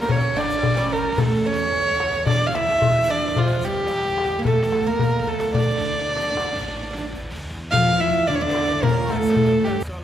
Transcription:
0.00 0.08 D4 medium
0.00 0.12 A#4 medium
0.09 0.36 C#4 medium
0.09 0.39 C#5 medium
0.09 darbuka dum medium
0.36 0.77 D4 medium
0.36 0.94 D5 medium
0.36 darbuka tek medium
0.63 darbuka dum medium
0.77 1.20 C#4 medium
0.77 darbuka ka soft
0.92 1.20 A#4 medium
1.18 1.46 A3 medium
1.18 1.47 A4 medium
1.18 darbuka dum loud
1.45 2.26 C#4 medium
1.45 2.27 C#5 loud
1.45 darbuka ka soft
2.00 darbuka tek medium
2.27 2.55 D4 medium
2.27 2.48 D5 medium
2.27 darbuka dum medium
2.46 2.56 F5 medium
2.55 3.03 E4 medium
2.55 3.12 E5 medium
2.55 darbuka tek medium
2.82 darbuka dum medium
2.96 darbuka ka soft
3.04 3.09 E4 medium
3.10 3.38 D4 medium
3.10 3.39 D5 medium
3.36 3.58 F3 medium
3.36 3.66 F4 medium
3.36 darbuka dum medium
3.59 3.65 F3 medium
3.63 4.38 G3 medium
3.63 4.45 G4 medium
3.63 darbuka ka soft
4.18 darbuka tek medium
4.39 4.46 A#3 medium
4.45 4.86 A3 medium
4.45 4.88 A4 medium
4.45 darbuka dum medium
4.72 darbuka tek medium
4.87 5.27 A#3 medium
4.87 5.30 A#4 medium
4.99 darbuka dum medium
5.13 darbuka ka soft
5.27 5.56 A3 medium
5.27 5.55 A4 medium
5.54 5.61 D4 medium
5.54 7.15 D5 medium
5.54 darbuka dum medium
5.62 5.70 D4 soft
5.71 5.76 D4 medium
5.77 5.84 D4 soft
5.82 5.92 D4 medium
5.82 darbuka ka soft
5.93 5.99 D4 soft
5.93 darbuka ka soft
6.01 6.06 D4 soft
6.08 6.14 D4 soft
6.08 darbuka ka soft
6.15 6.22 D4 soft
6.23 6.30 D4 soft
6.31 6.38 D4 soft
6.37 6.43 D4 soft
6.37 darbuka tek medium
6.45 6.51 D4 soft
6.50 6.59 D4 soft
6.50 darbuka ka soft
6.60 6.67 D4 soft
6.68 6.75 D4 soft
6.76 6.82 D4 soft
6.83 6.89 D4 soft
6.91 6.97 D4 medium
6.98 7.05 D4 soft
7.72 8.24 F3 medium
7.72 7.91 F4 medium
7.72 8.01 F5 loud
7.72 darbuka dum medium
7.92 7.99 F4 medium
8.00 8.27 E4 medium
8.00 8.29 E5 medium
8.00 darbuka ka soft
8.15 darbuka ka soft
8.27 8.42 D3 medium
8.27 8.40 D4 medium
8.27 8.36 D5 medium
8.27 darbuka ka soft
8.35 8.43 C#5 medium
8.41 8.80 D3 medium
8.41 8.83 D4 medium
8.41 8.84 D5 medium
8.55 darbuka tek medium
8.69 darbuka ka soft
8.83 9.10 A#2 medium
8.83 9.08 A#3 medium
8.83 9.12 A#4 medium
8.83 darbuka dum medium
8.96 darbuka ka soft
9.09 9.64 A2 medium
9.09 9.58 A3 medium
9.09 9.65 A4 medium
9.09 darbuka tek medium
9.36 darbuka dum medium
9.60 9.65 A3 medium
9.64 9.83 G2 medium
9.64 9.83 G3 medium
9.64 9.83 G4 medium
9.64 darbuka ka soft
9.78 darbuka ka soft

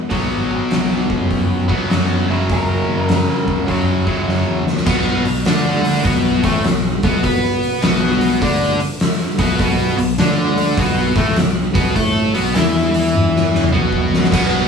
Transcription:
0.00 0.12 B3 medium
0.10 0.28 B1 medium
0.10 1.66 B2 medium
0.10 1.69 F#3 medium
0.10 1.67 B3 medium
0.10 kick medium
0.10 open hi-hat soft
0.30 0.47 G#1 medium
0.50 0.59 G#1 medium
0.71 1.06 B1 medium
0.71 snare loud
0.71 open hi-hat soft
1.10 kick medium
1.20 1.71 F#2 medium
1.31 kick medium
1.31 open hi-hat soft
1.68 1.79 B1 medium
1.68 1.87 B2 medium
1.68 1.90 F#3 medium
1.68 1.88 B3 medium
1.68 kick medium
1.88 2.25 F#2 medium
1.88 2.25 B2 medium
1.88 2.31 F#3 medium
1.88 2.27 B3 medium
1.88 snare loud
1.88 open hi-hat soft
2.28 2.82 F#1 medium
2.28 3.65 F#2 medium
2.28 3.67 C#3 medium
2.28 3.68 F#3 medium
2.49 3.66 A#4 medium
2.49 kick loud
2.49 open hi-hat soft
2.88 2.97 D#2 medium
2.98 3.25 F#1 medium
3.09 snare loud
3.09 open hi-hat soft
3.48 kick medium
3.66 4.04 F#2 medium
3.66 4.03 F#2 medium
3.66 4.05 C#3 medium
3.66 4.05 F#3 medium
3.66 kick medium
3.66 open hi-hat soft
4.06 4.65 F#2 medium
4.06 4.64 C#3 medium
4.06 4.64 F#3 medium
4.06 kick medium
4.28 4.45 F#2 medium
4.28 snare medium
4.47 4.65 E2 medium
4.67 4.75 D#2 medium
4.67 snare medium
4.76 4.85 C#2 medium
4.76 snare medium
4.86 5.23 B1 medium
4.86 5.24 B2 medium
4.86 5.24 B3 medium
4.86 kick loud
4.86 crash loud
5.25 5.45 B1 medium
5.25 5.42 B2 medium
5.25 open hi-hat medium
5.45 6.01 D2 medium
5.45 6.04 D3 medium
5.45 6.04 D4 loud
5.45 snare loud
5.45 open hi-hat medium
5.85 open hi-hat medium
6.04 6.41 B1 loud
6.04 6.42 B2 medium
6.04 6.42 B3 loud
6.04 kick loud
6.04 open hi-hat medium
6.25 snare soft
6.43 6.63 A1 loud
6.43 6.63 A2 medium
6.43 6.64 A3 loud
6.43 kick loud
6.43 open hi-hat medium
6.64 7.00 B1 medium
6.64 6.95 B2 medium
6.64 snare loud
6.64 open hi-hat medium
7.03 7.22 B1 medium
7.03 7.23 B2 medium
7.03 7.22 B3 loud
7.03 kick loud
7.03 open hi-hat medium
7.24 7.79 B2 loud
7.24 7.82 B3 medium
7.24 7.83 B4 loud
7.24 kick loud
7.24 open hi-hat medium
7.63 open hi-hat medium
7.82 8.37 B1 medium
7.82 8.41 B2 loud
7.82 8.41 B3 loud
7.82 snare loud
7.82 open hi-hat medium
8.21 open hi-hat medium
8.42 8.77 D2 loud
8.42 8.79 D3 loud
8.42 8.79 D4 loud
8.42 kick medium
8.42 open hi-hat medium
8.80 open hi-hat medium
9.00 snare loud
9.00 open hi-hat medium
9.38 9.58 B1 medium
9.38 9.58 B2 loud
9.38 9.59 B3 loud
9.38 kick loud
9.38 open hi-hat medium
9.59 9.95 B1 loud
9.59 9.97 B2 loud
9.59 9.97 B3 medium
9.59 kick loud
9.59 open hi-hat medium
9.97 10.16 B1 medium
9.97 10.14 B2 medium
9.97 open hi-hat medium
10.18 10.73 D2 medium
10.18 10.77 D3 loud
10.18 10.77 D4 loud
10.18 snare loud
10.18 open hi-hat medium
10.58 open hi-hat medium
10.77 11.13 B1 loud
10.77 11.15 B2 medium
10.77 11.16 B3 loud
10.77 kick medium
10.77 open hi-hat medium
10.97 snare soft
11.15 11.35 A1 loud
11.15 11.36 A2 medium
11.15 11.37 A3 loud
11.15 kick loud
11.15 open hi-hat medium
11.36 11.73 B1 medium
11.36 11.68 B2 medium
11.36 snare loud
11.36 open hi-hat medium
11.75 11.94 B1 medium
11.75 11.95 B2 loud
11.75 11.95 B3 loud
11.75 kick loud
11.75 open hi-hat medium
11.95 12.31 A2 medium
11.95 12.33 A3 medium
11.95 12.33 A4 medium
11.95 kick medium
11.95 open hi-hat medium
12.34 12.54 B1 medium
12.34 12.54 B2 medium
12.34 12.54 B3 loud
12.34 open hi-hat medium
12.55 13.69 E2 medium
12.55 13.72 E3 medium
12.55 13.72 E4 loud
12.55 snare loud
12.55 open hi-hat medium
12.94 open hi-hat medium
13.15 high tom medium
13.36 snare medium
13.55 snare medium
13.64 mid tom medium
13.72 14.27 B1 medium
13.72 14.30 B2 medium
13.72 14.31 B3 loud
13.72 mid tom medium
13.92 kick medium
14.14 snare loud
14.24 snare medium
14.31 14.67 B1 medium
14.31 14.68 B2 medium
14.31 14.68 B3 loud
14.31 kick loud
14.31 crash loud
14.31 crash medium

